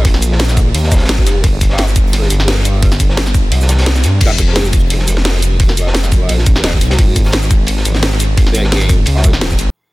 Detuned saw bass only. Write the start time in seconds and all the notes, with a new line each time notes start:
Already playing: A#1
0.74 D#2
1.01 G#1
1.26 F1
1.44 G1
2.31 G1
3.52 C2
4.04 G2
4.21 F1
5.08 F1
6.29 A#1
6.56 D#1
6.81 C2
6.99 G#1
7.85 G#1
9.07 C#2
9.33 F#1
9.41 D#1
9.59 G#1